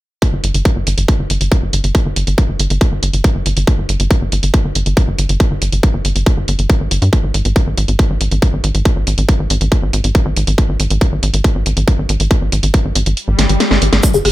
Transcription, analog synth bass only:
0.33 G1
0.44 G1
0.54 G1
0.76 G1
0.87 G1
0.98 G1
1.19 G1
1.30 G1
1.41 G1
1.62 G1
1.73 G1
1.84 G1
2.06 G1
2.16 G1
2.27 G1
2.49 G1
2.60 G1
2.70 G1
2.92 G1
3.03 G1
3.13 G1
3.35 G1
3.46 G1
3.57 G1
3.78 G1
3.89 G1
4.00 G1
4.21 G1
4.32 G1
4.43 G1
4.65 G1
4.75 G1
4.86 G1
5.08 G1
5.19 G1
5.29 G1
5.51 G1
5.62 G1
5.72 G1
5.94 G1
6.05 G1
6.16 G1
6.37 G1
6.48 G1
6.59 G1
6.80 G#1
6.91 G1
7.02 G2
7.24 G#1
7.34 G#1
7.45 G#1
7.67 G#1
7.78 G#1
7.88 G#1
8.10 G#1
8.21 G#1
8.31 G#1
8.53 G#1
8.64 G#1
8.75 G#1
8.96 G#1
9.07 G#1
9.18 G#1
9.39 G#1
9.50 G#1
9.61 G#1
9.83 G#1
9.93 G#1
10.04 G#1
10.26 G#1
10.37 G#1
10.47 G#1
10.69 G#1
10.80 G#1
10.90 G#1
11.12 G#1
11.23 G#1
11.34 G#1
11.55 G#1
11.66 G#1
11.77 G#1
11.98 G#1
12.09 G#1
12.20 G#1
12.42 G#1
12.52 G#1
12.63 G#1
12.85 G#1
12.96 G#1
13.06 G#1
13.28 G#1
13.39 G#1
13.49 G#1
13.71 G#1
13.82 G#1
13.93 G#1
14.14 G1
14.25 G1

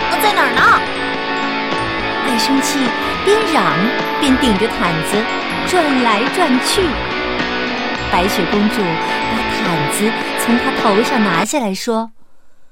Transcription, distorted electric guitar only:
0.01 A2
0.29 C#4
0.58 F#4
0.87 F#3
1.15 F#4
1.44 C#4
1.73 F#3
2.00 C#4
2.28 A2
2.57 D4
2.86 E4
3.14 D3
3.42 E4
3.71 D4
3.99 D3
4.27 D4
4.56 F#3
4.84 C#4
5.12 F#4
5.40 A#3
5.69 F#4
5.98 C#4
6.26 A#3
6.54 C#4
6.82 B2
7.11 D4
7.39 F#4
7.68 B3
7.97 F#4
8.24 D4
8.53 B3
8.81 A2
9.09 A2
9.37 A3
9.66 C#4
9.94 F#3
10.23 C#4
10.51 A3
10.79 F#3
11.06 A3
11.35 A2

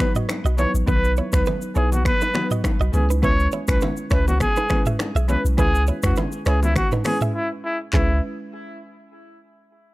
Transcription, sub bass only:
0.45 B1
0.74 A1
0.88 B1
1.33 C#2
1.76 B1
2.80 B1
2.94 C#2
3.68 B1
4.11 C#2
5.15 B1
5.45 B1
5.58 C#2
6.04 E2
6.46 C#2
7.93 C#2

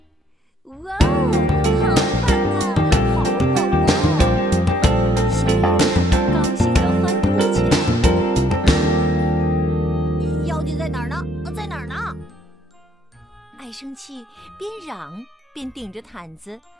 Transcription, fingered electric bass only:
1.01 D#2
1.49 D2
1.81 A#1
2.13 A#1
2.28 muted fingered electric bass stroke
2.45 G2
2.61 muted fingered electric bass stroke
2.77 D#3
2.92 A#1
3.41 C3
3.73 D#2
4.04 D#3
4.20 A#1
4.37 muted fingered electric bass stroke
4.52 F2
4.84 A#1
5.32 A1
5.63 F2
5.96 F2
6.28 D2
6.44 muted fingered electric bass stroke
6.60 A#2
6.76 F2
7.23 G2
7.56 A#1
7.72 muted fingered electric bass stroke
7.88 A#2
8.04 F2
8.20 muted fingered electric bass stroke
8.37 C2
8.68 D#2

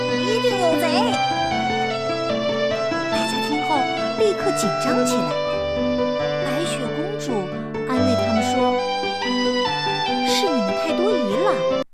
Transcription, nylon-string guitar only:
Already playing: B2 D4
0.08 B3
0.51 G4
0.72 D4
0.91 B3
1.11 C3
1.31 E4
1.51 A3
1.69 A4
2.09 E4
2.29 A3
2.49 A4
2.70 C3
2.91 E4
3.12 A3
3.32 A4
3.75 E4
3.98 A3
4.18 A4
4.41 D3
4.62 G4
4.87 B3
5.10 B4
5.53 G4
5.76 B3
5.98 B4
6.19 D3
6.42 F#4
6.63 A3
6.86 A4
7.29 F#4
7.52 A3
7.74 A4
7.96 G2
8.18 G4
8.38 B3
8.59 B4
9.03 G4
9.25 B3
9.45 B4
9.66 D3
9.86 G4
10.08 B3
10.28 B4
10.69 G4
10.88 B3
11.10 B4
11.31 E3
11.50 G4
11.70 C4

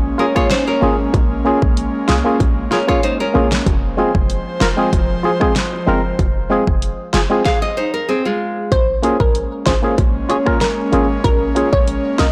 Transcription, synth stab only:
0.18 F4 G#4
0.35 A#3 C#4 F4 G#4
0.81 A#3 C#4 F4 G#4
1.45 A#3 C#4 F4 G#4
2.08 F4 G#4
2.24 A#3 C#4 F4 G#4
2.71 F4 G#4
2.87 A#3 C#4 F4 G#4
3.34 A#3 C#4 F4 G#4
3.97 G#3 C4 F4 G#4
4.60 F4 A#4
4.77 G#3 C4 F4 G#4
5.23 F4 G#4
5.40 G#3 C4 F4 G#4
5.86 G#3 C4 F4 A#4
6.50 G#3 C4 F4 G#4
7.13 F4 G#4
7.30 G#3 C4 F4 G#4
9.02 A#3 C#4 F4 G#4
9.66 F4 G#4
9.82 A#3 C#4 F4 G#4
10.29 F4 G#4
10.46 A#3 C#4 F4 A#4
10.92 A#3 C#4 F4 G#4
11.55 A#3 C#4 F4 G#4
12.18 F4 A#4

